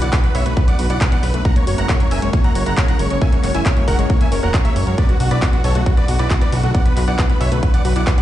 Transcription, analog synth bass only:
0.02 0.10 B1 medium
0.35 0.43 B1 loud
0.46 0.54 B1 medium
0.79 0.87 B1 medium
0.90 0.99 B1 medium
1.23 1.32 B1 loud
1.34 1.43 B1 medium
1.67 1.76 F#1 medium
1.78 1.87 F#1 medium
2.11 2.20 F#1 loud
2.22 2.31 F#1 medium
2.55 2.64 F#1 loud
2.67 2.75 F#1 medium
3.00 3.08 F#1 loud
3.11 3.19 F#1 medium
3.44 3.52 F#1 medium
3.55 3.63 F#1 medium
3.88 3.96 F#1 loud
3.99 4.07 F#1 medium
4.32 4.40 F#1 medium
4.43 4.51 E1 medium
4.76 4.85 F#1 medium
4.87 4.96 F#2 medium
5.20 5.29 B1 loud
5.31 5.40 B1 medium
5.64 5.73 B1 loud
5.75 5.84 B1 medium
6.08 6.17 B1 loud
6.20 6.28 B1 medium
6.53 6.61 B1 loud
6.64 6.72 B1 medium
6.97 7.05 B1 medium
7.08 7.16 B1 medium
7.41 7.49 B1 loud
7.52 7.60 B1 medium
7.85 7.93 B1 medium
7.96 8.04 B1 medium

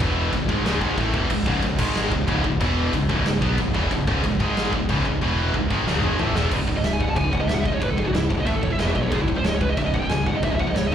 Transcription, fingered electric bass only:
0.00 0.31 E1 loud
0.33 0.48 C#1 medium
0.49 0.64 G#1 loud
0.65 0.80 C#1 loud
0.81 0.97 G#1 loud
0.97 1.13 A1 loud
1.14 1.29 E1 loud
1.30 1.45 C#1 medium
1.46 1.62 C#1 loud
1.63 1.78 C#1 medium
1.79 2.09 G#1 loud
2.11 2.27 C#1 medium
2.28 2.43 C#1 loud
2.44 2.59 C#1 medium
2.60 2.91 E1 loud
2.93 3.08 C#1 medium
3.09 3.24 C#1 loud
3.25 3.41 C#1 medium
3.42 3.57 B1 loud
3.58 3.73 C#1 medium
3.75 3.90 E1 medium
3.91 4.06 C#1 medium
4.07 4.22 C#1 loud
4.24 4.39 C#1 medium
4.40 4.70 G#1 loud
4.73 4.87 C#1 medium
4.89 5.04 C#1 loud
5.05 5.20 C#1 medium
5.22 5.51 E1 loud
5.54 5.69 C#1 medium
5.70 5.85 G#1 loud
5.87 6.01 C#1 loud
6.02 6.17 G#1 medium
6.18 6.32 A1 loud
6.33 6.49 E1 medium
6.51 6.65 C#1 loud
6.68 6.82 C#1 medium
6.83 7.12 C#1 medium
7.16 7.30 C#1 loud
7.33 7.47 C#1 medium
7.50 7.64 C#1 loud
7.65 7.80 G#1 loud
7.81 7.96 C#1 medium
7.98 8.12 C#1 medium
8.14 8.28 C#1 medium
8.30 8.45 C#1 medium
8.47 8.61 A1 loud
8.63 8.77 D#1 medium
8.79 8.93 E1 medium
8.96 9.10 B1 medium
9.12 9.26 C#1 medium
9.28 9.42 C#1 medium
9.45 9.73 C#1 loud
9.77 9.91 C#1 loud
9.94 10.08 C#1 medium
10.11 10.25 C#1 loud
10.27 10.41 G#1 medium
10.43 10.57 C#1 loud
10.60 10.74 C#1 medium
10.77 10.91 C#1 medium

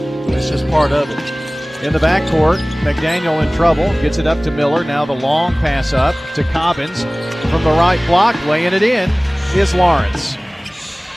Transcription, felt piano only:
0.00 0.23 C#3 medium
0.00 0.23 G#3 medium
0.00 0.24 D#4 medium
0.00 0.24 F4 medium
0.00 0.25 C5 medium
0.26 1.82 C3 medium
0.26 1.83 A#3 medium
0.26 1.84 D#4 medium
0.26 1.84 F#4 medium
0.31 1.85 C5 loud
2.06 3.26 B2 medium
2.06 3.27 A3 medium
2.06 3.27 D#4 medium
2.06 3.28 G#5 medium
2.11 2.18 C5 medium
2.17 3.32 C#5 medium
3.40 3.80 B2 medium
3.40 3.81 A3 medium
3.40 3.82 D#4 medium
3.40 3.82 G#4 medium
3.44 3.83 D#5 medium
3.85 5.41 A#2 medium
3.85 5.42 A#3 medium
3.85 5.42 C#4 medium
3.85 5.43 G#4 medium
3.90 5.43 C5 medium
6.95 7.37 A#2 medium
6.95 7.38 A#3 medium
6.95 7.38 C#4 medium
6.95 7.39 G#4 medium
7.00 7.40 C5 medium
7.43 8.99 A#2 medium
7.43 8.99 A#3 medium
7.43 9.00 C#4 medium
7.43 9.01 G#4 medium
7.47 9.01 A#4 medium

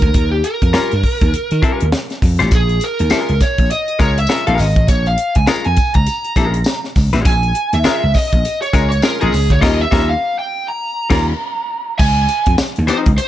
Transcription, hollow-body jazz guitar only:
0.73 0.91 G3 medium
0.73 0.91 C#4 medium
0.73 0.92 F4 medium
0.73 0.92 A#4 loud
1.62 1.84 G3 medium
1.62 1.85 C#4 medium
1.62 1.85 F4 medium
1.62 1.85 A#4 medium
2.39 2.52 G3 medium
2.39 2.52 C#4 medium
2.39 2.51 F4 medium
2.39 2.51 C5 medium
3.11 3.33 G#3 medium
3.11 3.33 C#4 medium
3.11 3.33 F4 medium
3.11 3.33 A#4 medium
3.99 4.17 G#3 medium
3.99 4.17 C#4 medium
3.99 4.18 F4 medium
3.99 4.18 A#4 medium
4.29 4.43 G#3 medium
4.29 4.43 C#4 medium
4.29 4.43 F4 medium
4.29 4.44 A#4 medium
4.47 4.66 G#3 medium
4.47 4.65 C#4 medium
4.47 4.65 F4 medium
4.47 4.65 A#4 loud
5.47 5.65 G#3 medium
5.47 5.66 C#4 medium
5.47 5.66 F4 medium
5.47 5.66 A#4 medium
6.36 6.58 G#3 medium
6.36 6.59 C#4 medium
6.36 6.59 F4 medium
6.36 6.59 A#4 medium
7.13 7.32 G#3 medium
7.13 7.32 C#4 medium
7.13 7.32 F4 medium
7.13 7.31 C5 medium
7.84 8.02 G#3 loud
7.84 8.02 C#4 loud
7.84 8.03 F4 loud
7.84 8.03 A#4 loud
8.73 8.91 G#3 loud
8.73 8.91 C#4 medium
8.73 8.91 F4 medium
8.73 8.92 A#4 medium
9.03 9.17 G#3 medium
9.03 9.17 C#4 medium
9.03 9.17 F4 medium
9.03 9.17 A#4 medium
9.21 9.33 G#3 medium
9.21 9.33 C#4 medium
9.21 9.33 F4 medium
9.21 9.33 A#4 medium
9.61 9.83 G3 loud
9.61 9.83 C#4 loud
9.61 9.83 F4 loud
9.61 9.84 A#4 loud
9.91 10.13 G3 loud
9.91 10.13 C#4 loud
9.91 10.13 F4 loud
9.91 10.14 A#4 loud
11.10 11.31 G3 medium
11.10 11.31 C#4 medium
11.10 11.32 F4 loud
11.10 11.32 A#4 medium
12.87 13.09 F3 medium
12.87 13.10 C4 medium
12.87 13.10 D#4 medium
12.87 13.10 G#4 medium

